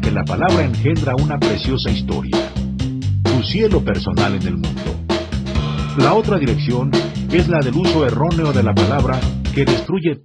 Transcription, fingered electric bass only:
0, 0, Header, 1, 2, 480
1, 0, Start_track
1, 0, Tempo, 459418
1, 38, Time_signature, 4, 2, 24, 8
1, 10300, End_track
2, 0, Start_track
2, 0, Title_t, "Fingered electric bass"
2, 0, Program_c, 0, 33
2, 35, Note_on_c, 0, 38, 102
2, 349, Note_off_c, 0, 38, 0
2, 385, Note_on_c, 0, 38, 83
2, 495, Note_off_c, 0, 38, 0
2, 512, Note_on_c, 0, 42, 91
2, 723, Note_off_c, 0, 42, 0
2, 761, Note_on_c, 0, 33, 88
2, 1176, Note_off_c, 0, 33, 0
2, 1236, Note_on_c, 0, 38, 82
2, 1654, Note_off_c, 0, 38, 0
2, 1722, Note_on_c, 0, 35, 85
2, 1929, Note_off_c, 0, 35, 0
2, 1955, Note_on_c, 0, 36, 101
2, 2641, Note_off_c, 0, 36, 0
2, 2674, Note_on_c, 0, 36, 83
2, 2885, Note_off_c, 0, 36, 0
2, 2919, Note_on_c, 0, 48, 97
2, 3128, Note_off_c, 0, 48, 0
2, 3156, Note_on_c, 0, 31, 71
2, 3574, Note_off_c, 0, 31, 0
2, 3641, Note_on_c, 0, 35, 83
2, 3849, Note_off_c, 0, 35, 0
2, 3878, Note_on_c, 0, 36, 104
2, 4191, Note_off_c, 0, 36, 0
2, 4247, Note_on_c, 0, 36, 79
2, 4348, Note_off_c, 0, 36, 0
2, 4359, Note_on_c, 0, 48, 87
2, 4568, Note_off_c, 0, 48, 0
2, 4599, Note_on_c, 0, 36, 73
2, 5015, Note_off_c, 0, 36, 0
2, 5078, Note_on_c, 0, 40, 88
2, 5495, Note_off_c, 0, 40, 0
2, 5559, Note_on_c, 0, 36, 78
2, 5767, Note_off_c, 0, 36, 0
2, 5801, Note_on_c, 0, 38, 100
2, 6484, Note_off_c, 0, 38, 0
2, 6512, Note_on_c, 0, 38, 84
2, 6723, Note_off_c, 0, 38, 0
2, 6765, Note_on_c, 0, 50, 91
2, 6970, Note_off_c, 0, 50, 0
2, 6988, Note_on_c, 0, 38, 88
2, 7408, Note_off_c, 0, 38, 0
2, 7468, Note_on_c, 0, 36, 80
2, 7680, Note_off_c, 0, 36, 0
2, 7712, Note_on_c, 0, 38, 99
2, 8027, Note_off_c, 0, 38, 0
2, 8066, Note_on_c, 0, 38, 83
2, 8175, Note_off_c, 0, 38, 0
2, 8194, Note_on_c, 0, 40, 94
2, 8403, Note_off_c, 0, 40, 0
2, 8439, Note_on_c, 0, 38, 86
2, 8854, Note_off_c, 0, 38, 0
2, 8910, Note_on_c, 0, 43, 81
2, 9328, Note_off_c, 0, 43, 0
2, 9395, Note_on_c, 0, 35, 91
2, 9603, Note_off_c, 0, 35, 0
2, 9631, Note_on_c, 0, 36, 106
2, 10300, Note_off_c, 0, 36, 0
2, 10300, End_track
0, 0, End_of_file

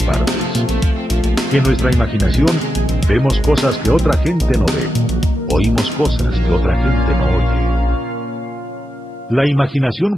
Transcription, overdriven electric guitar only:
0, 0, Header, 1, 2, 480
1, 0, Start_track
1, 0, Key_signature, -5, "minor"
1, 0, Tempo, 550459
1, 1679, Time_signature, 4, 2, 24, 8
1, 8750, End_track
2, 0, Start_track
2, 0, Title_t, "Overdriven electric guitar"
2, 0, Program_c, 0, 29
2, 120, Note_on_c, 0, 53, 74
2, 155, Note_off_c, 0, 53, 0
2, 239, Note_on_c, 0, 53, 98
2, 329, Note_off_c, 0, 53, 0
2, 359, Note_on_c, 0, 53, 100
2, 395, Note_off_c, 0, 53, 0
2, 479, Note_on_c, 0, 65, 72
2, 515, Note_off_c, 0, 65, 0
2, 599, Note_on_c, 0, 57, 74
2, 689, Note_off_c, 0, 57, 0
2, 719, Note_on_c, 0, 53, 80
2, 779, Note_off_c, 0, 53, 0
2, 838, Note_on_c, 0, 60, 97
2, 899, Note_off_c, 0, 60, 0
2, 959, Note_on_c, 0, 53, 74
2, 1019, Note_off_c, 0, 53, 0
2, 1079, Note_on_c, 0, 53, 71
2, 1139, Note_off_c, 0, 53, 0
2, 1198, Note_on_c, 0, 53, 99
2, 1289, Note_off_c, 0, 53, 0
2, 1318, Note_on_c, 0, 53, 97
2, 1379, Note_off_c, 0, 53, 0
2, 1438, Note_on_c, 0, 65, 73
2, 1475, Note_off_c, 0, 65, 0
2, 1558, Note_on_c, 0, 57, 75
2, 1649, Note_off_c, 0, 57, 0
2, 1678, Note_on_c, 0, 56, 78
2, 1739, Note_off_c, 0, 56, 0
2, 1799, Note_on_c, 0, 63, 95
2, 1859, Note_off_c, 0, 63, 0
2, 1919, Note_on_c, 0, 56, 75
2, 1979, Note_off_c, 0, 56, 0
2, 2038, Note_on_c, 0, 56, 71
2, 2075, Note_off_c, 0, 56, 0
2, 2158, Note_on_c, 0, 56, 99
2, 2249, Note_off_c, 0, 56, 0
2, 2278, Note_on_c, 0, 56, 100
2, 2315, Note_off_c, 0, 56, 0
2, 2399, Note_on_c, 0, 68, 75
2, 2435, Note_off_c, 0, 68, 0
2, 2518, Note_on_c, 0, 60, 71
2, 2609, Note_off_c, 0, 60, 0
2, 2639, Note_on_c, 0, 56, 79
2, 2699, Note_off_c, 0, 56, 0
2, 2759, Note_on_c, 0, 63, 94
2, 2819, Note_off_c, 0, 63, 0
2, 2878, Note_on_c, 0, 56, 73
2, 2939, Note_off_c, 0, 56, 0
2, 2999, Note_on_c, 0, 56, 71
2, 3059, Note_off_c, 0, 56, 0
2, 3119, Note_on_c, 0, 56, 94
2, 3209, Note_off_c, 0, 56, 0
2, 3239, Note_on_c, 0, 56, 95
2, 3299, Note_off_c, 0, 56, 0
2, 3359, Note_on_c, 0, 68, 71
2, 3395, Note_off_c, 0, 68, 0
2, 3479, Note_on_c, 0, 60, 73
2, 3569, Note_off_c, 0, 60, 0
2, 3598, Note_on_c, 0, 63, 76
2, 3659, Note_off_c, 0, 63, 0
2, 3719, Note_on_c, 0, 70, 96
2, 3779, Note_off_c, 0, 70, 0
2, 3839, Note_on_c, 0, 63, 70
2, 3899, Note_off_c, 0, 63, 0
2, 3959, Note_on_c, 0, 63, 70
2, 3995, Note_off_c, 0, 63, 0
2, 4079, Note_on_c, 0, 63, 96
2, 4169, Note_off_c, 0, 63, 0
2, 4199, Note_on_c, 0, 63, 97
2, 4235, Note_off_c, 0, 63, 0
2, 4319, Note_on_c, 0, 75, 70
2, 4355, Note_off_c, 0, 75, 0
2, 4439, Note_on_c, 0, 66, 70
2, 4529, Note_off_c, 0, 66, 0
2, 4560, Note_on_c, 0, 63, 75
2, 4620, Note_off_c, 0, 63, 0
2, 4679, Note_on_c, 0, 70, 95
2, 4739, Note_off_c, 0, 70, 0
2, 4801, Note_on_c, 0, 63, 71
2, 4860, Note_off_c, 0, 63, 0
2, 4919, Note_on_c, 0, 63, 69
2, 4979, Note_off_c, 0, 63, 0
2, 5040, Note_on_c, 0, 63, 92
2, 5130, Note_off_c, 0, 63, 0
2, 5159, Note_on_c, 0, 63, 93
2, 5219, Note_off_c, 0, 63, 0
2, 5278, Note_on_c, 0, 75, 67
2, 5315, Note_off_c, 0, 75, 0
2, 5398, Note_on_c, 0, 66, 69
2, 5489, Note_off_c, 0, 66, 0
2, 5518, Note_on_c, 0, 58, 83
2, 5742, Note_off_c, 0, 58, 0
2, 8750, End_track
0, 0, End_of_file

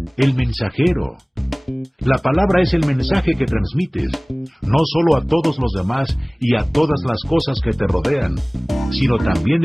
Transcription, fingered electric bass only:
0, 0, Header, 1, 3, 480
1, 0, Start_track
1, 0, Tempo, 652174
1, 639, Time_signature, 4, 2, 24, 8
1, 6971, End_track
2, 0, Start_track
2, 0, Title_t, "Fingered electric bass"
2, 0, Program_c, 0, 33
2, 641, Note_on_c, 0, 36, 100
2, 751, Note_off_c, 0, 36, 0
2, 1010, Note_on_c, 0, 36, 77
2, 1107, Note_off_c, 0, 36, 0
2, 1236, Note_on_c, 0, 48, 83
2, 1339, Note_off_c, 0, 48, 0
2, 1480, Note_on_c, 0, 36, 83
2, 1582, Note_off_c, 0, 36, 0
2, 1833, Note_on_c, 0, 36, 77
2, 1947, Note_off_c, 0, 36, 0
2, 2208, Note_on_c, 0, 48, 96
2, 2306, Note_off_c, 0, 48, 0
2, 2446, Note_on_c, 0, 35, 83
2, 2545, Note_off_c, 0, 35, 0
2, 2558, Note_on_c, 0, 36, 90
2, 2670, Note_off_c, 0, 36, 0
2, 2932, Note_on_c, 0, 36, 89
2, 3029, Note_off_c, 0, 36, 0
2, 3163, Note_on_c, 0, 48, 85
2, 3264, Note_off_c, 0, 48, 0
2, 3404, Note_on_c, 0, 36, 80
2, 3504, Note_off_c, 0, 36, 0
2, 3764, Note_on_c, 0, 36, 90
2, 3874, Note_off_c, 0, 36, 0
2, 4482, Note_on_c, 0, 29, 104
2, 4593, Note_off_c, 0, 29, 0
2, 4853, Note_on_c, 0, 29, 83
2, 4949, Note_off_c, 0, 29, 0
2, 5083, Note_on_c, 0, 41, 87
2, 5184, Note_off_c, 0, 41, 0
2, 5325, Note_on_c, 0, 29, 76
2, 5424, Note_off_c, 0, 29, 0
2, 5677, Note_on_c, 0, 29, 87
2, 5789, Note_off_c, 0, 29, 0
2, 6049, Note_on_c, 0, 41, 77
2, 6146, Note_off_c, 0, 41, 0
2, 6287, Note_on_c, 0, 35, 81
2, 6385, Note_off_c, 0, 35, 0
2, 6401, Note_on_c, 0, 36, 105
2, 6720, Note_off_c, 0, 36, 0
2, 6771, Note_on_c, 0, 39, 88
2, 6866, Note_off_c, 0, 39, 0
2, 6971, End_track
3, 0, Start_track
3, 0, Title_t, "Muted fingered electric bass strokes"
3, 1115, Note_on_c, 9, 29, 37
3, 1189, Note_off_c, 9, 29, 0
3, 1726, Note_on_c, 9, 29, 42
3, 1800, Note_off_c, 9, 29, 0
3, 3039, Note_on_c, 9, 29, 43
3, 3112, Note_off_c, 9, 29, 0
3, 3644, Note_on_c, 9, 29, 40
3, 3718, Note_off_c, 9, 29, 0
3, 4963, Note_on_c, 9, 29, 41
3, 5036, Note_off_c, 9, 29, 0
3, 5572, Note_on_c, 9, 29, 46
3, 5645, Note_off_c, 9, 29, 0
3, 6971, End_track
0, 0, End_of_file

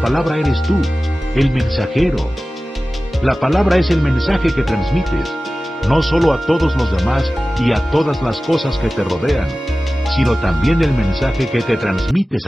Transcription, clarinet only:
0, 0, Header, 1, 2, 480
1, 0, Start_track
1, 0, Tempo, 769231
1, 37, Time_signature, 4, 2, 24, 8
1, 7556, End_track
2, 0, Start_track
2, 0, Title_t, "Clarinet"
2, 0, Program_c, 0, 71
2, 48, Note_on_c, 0, 70, 89
2, 529, Note_on_c, 0, 72, 86
2, 539, Note_off_c, 0, 70, 0
2, 1243, Note_off_c, 0, 72, 0
2, 1960, Note_on_c, 0, 68, 93
2, 2413, Note_off_c, 0, 68, 0
2, 2438, Note_on_c, 0, 70, 104
2, 2905, Note_on_c, 0, 73, 112
2, 2914, Note_off_c, 0, 70, 0
2, 3144, Note_on_c, 0, 70, 116
2, 3154, Note_off_c, 0, 73, 0
2, 3619, Note_off_c, 0, 70, 0
2, 3623, Note_on_c, 0, 70, 122
2, 4340, Note_on_c, 0, 72, 105
2, 4349, Note_off_c, 0, 70, 0
2, 4581, Note_on_c, 0, 70, 98
2, 4590, Note_off_c, 0, 72, 0
2, 5069, Note_off_c, 0, 70, 0
2, 5796, Note_on_c, 0, 73, 115
2, 6282, Note_on_c, 0, 77, 119
2, 6291, Note_off_c, 0, 73, 0
2, 6760, Note_on_c, 0, 73, 109
2, 6770, Note_off_c, 0, 77, 0
2, 7244, Note_on_c, 0, 70, 105
2, 7253, Note_off_c, 0, 73, 0
2, 7556, Note_off_c, 0, 70, 0
2, 7556, End_track
0, 0, End_of_file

